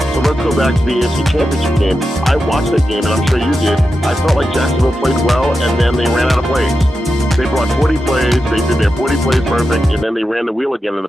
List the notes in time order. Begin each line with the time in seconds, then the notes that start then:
Already playing: G#3 A#3 D#4 F4 C6
0.00 D#3 D#4 F4 A#4 C#5, open hi-hat, tambourine, muted conga, cabasa
0.13 C#2 C#4, closed hi-hat, tambourine, cabasa
0.25 D#3 G#3 A#3 D#4 F4, kick, clap, closed hi-hat, tambourine, high conga, cabasa
0.38 G#3 D#4 F4 A#4 C#5, closed hi-hat, tambourine, low conga
0.51 D#2 D#3, open hi-hat, tambourine, muted conga, cabasa
0.64 A#3, closed hi-hat, tambourine, high conga, cabasa
0.75 D#3 G3 A#3 C#4 F4, kick, closed hi-hat, tambourine, cabasa
0.89 G3, closed hi-hat, tambourine, muted conga
1.01 D#2 D#3, open hi-hat, tambourine, cabasa
1.14 A#3, closed hi-hat, tambourine, high conga, cabasa
1.26 D#3, muted clean electric guitar stroke, kick, clap, closed hi-hat, tambourine, cabasa
1.39 D#2 C#4 D#4 F4 G4 C#5, closed hi-hat, tambourine, muted conga
1.51 D#3, open hi-hat, tambourine, cabasa
1.64 G3 D#4 F4 G4 C#5, closed hi-hat, tambourine, cabasa
1.76 C#2 D#3, kick, closed hi-hat, tambourine, muted conga, cabasa
1.90 A#3, closed hi-hat, tambourine, high conga
2.01 A#3 D#4 F4 G4 C#5, open hi-hat, tambourine, cabasa
2.15 D#2 G3, closed hi-hat, cabasa
2.26 G3 A#3 C#4 F4, kick, clap, closed hi-hat, tambourine, muted conga, high conga, cabasa
2.40 D#3 D#4 F4 G4 C#5, closed hi-hat, tambourine, low conga
2.52 A#1 D#3, open hi-hat, tambourine, cabasa
2.66 A#3, closed hi-hat, tambourine, muted conga, high conga, cabasa
2.77 D#3 G#3 C4 D#4 G5 C6, kick, closed hi-hat, tambourine, muted conga, cabasa
2.91 G3, closed hi-hat, tambourine
3.02 F2 D#3, open hi-hat, tambourine, cabasa
3.16 G#3, closed hi-hat, tambourine, high conga, cabasa
3.27 D#3, muted clean electric guitar stroke, kick, clap, closed hi-hat, tambourine, muted conga, cabasa
3.41 F2 C4 F4 G4 G#4 A#4, closed hi-hat, tambourine
3.53 D#3, open hi-hat, tambourine, high conga, cabasa
3.66 G3 F4 G4 G#4 D#5, closed hi-hat, tambourine, muted conga, cabasa
3.77 F2 D#3, kick, closed hi-hat, tambourine, cabasa
3.91 G#3, closed hi-hat, tambourine, high conga
4.03 D#3 F4 G4 G#4 D#5, open hi-hat, tambourine, cabasa
4.17 F2 C4, closed hi-hat, tambourine, muted conga, cabasa
4.28 D#3 A#3 C4 D#4 F4, kick, clap, closed hi-hat, tambourine, high conga, cabasa
4.42 G3 F4 G4 G#4 D#5, closed hi-hat, tambourine, low conga
4.53 D#2 D#3 F4 G#4 A#4 C5, open hi-hat, tambourine, muted conga, cabasa
4.67 A#3, closed hi-hat, tambourine, high conga, cabasa
4.78 D#3 A#3 C4 D#4 F4, kick, closed hi-hat, tambourine, cabasa
4.93 G#3, closed hi-hat, tambourine
5.04 D#2 D#3, open hi-hat, tambourine, muted conga, cabasa
5.18 A#3, closed hi-hat, tambourine, high conga, cabasa
5.29 D#3, muted clean electric guitar stroke, kick, clap, closed hi-hat, tambourine, cabasa
5.43 D#2 C4 F4 G#4 A#4 C5, closed hi-hat, tambourine, muted conga
5.55 D#3, open hi-hat, tambourine, cabasa
5.68 G#3 F4 G#4 A#4 C5, closed hi-hat, tambourine, cabasa
5.80 D#2 D#3, kick, closed hi-hat, tambourine, cabasa
5.93 A#3, closed hi-hat, tambourine, muted conga, high conga
6.05 D#3 F4 G#4 A#4 C5, open hi-hat, tambourine, cabasa
6.18 D#2 C4, closed hi-hat, tambourine, cabasa
6.30 D#3 A#3 C4 D#4 F4, kick, clap, closed hi-hat, tambourine, muted conga, high conga, cabasa
6.43 G#3 F4 G#4 A#4 C5, closed hi-hat, tambourine, low conga
6.55 C#2 D#3, open hi-hat, tambourine, cabasa
6.69 A#3, closed hi-hat, tambourine, high conga, cabasa
6.80 D#3 G#3 A#3 D#4 F4, kick, closed hi-hat, tambourine, muted conga, cabasa
6.94 G#3, closed hi-hat, tambourine
7.05 C#2 D#3, open hi-hat, tambourine, cabasa
7.19 A#3, closed hi-hat, tambourine, muted conga, high conga, cabasa
7.31 D#3, muted clean electric guitar stroke, kick, clap, closed hi-hat, tambourine, cabasa
7.44 C#2 C#4 D#4 F4 A#4 C#5, closed hi-hat, tambourine
7.56 D#3, open hi-hat, tambourine, high conga, cabasa
7.69 G#3 D#4 F4 A#4 C5, closed hi-hat, tambourine, muted conga, cabasa
7.81 C#2 D#3, kick, closed hi-hat, tambourine, cabasa
7.95 A#3, closed hi-hat, tambourine, high conga
8.06 D#3 D#4 F4 A#4 C#5, open hi-hat, tambourine, muted conga, cabasa
8.21 C#2 C#4, closed hi-hat, tambourine, cabasa
8.32 D#3 G#3 A#3 D#4 F4, kick, clap, closed hi-hat, tambourine, high conga, cabasa
8.45 G#3 D#4 F4 A#4 C#5, closed hi-hat, tambourine, low conga
8.57 D#2 D#3, open hi-hat, tambourine, muted conga, cabasa
8.70 A#3, closed hi-hat, tambourine, high conga, cabasa
8.82 D#3 G3 A#3 C#4 F4, kick, closed hi-hat, tambourine, cabasa
8.96 G3, closed hi-hat, tambourine, muted conga
9.08 D#2 D#3, open hi-hat, tambourine, cabasa
9.21 A#3, closed hi-hat, tambourine, high conga, cabasa
9.32 D#3, muted clean electric guitar stroke, kick, clap, closed hi-hat, tambourine, cabasa
9.46 D#2 C#4 D#4 F4 G4 C#5, closed hi-hat, tambourine, muted conga
9.58 D#3, open hi-hat, tambourine, cabasa
9.71 G3 D#4 F4 G4 C#5, closed hi-hat, tambourine, cabasa
9.83 D#2 D#3, kick, closed hi-hat, tambourine, muted conga, cabasa
9.97 A#3, closed hi-hat, tambourine, high conga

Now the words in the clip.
So let's go back to the AFC Championship game. I watched that game, and I'm sure you did. I felt like Jacksonville played well, and then they ran out of plays they brought 40 plays. They did their 40 plays perfect, and then they ran the wheel again in the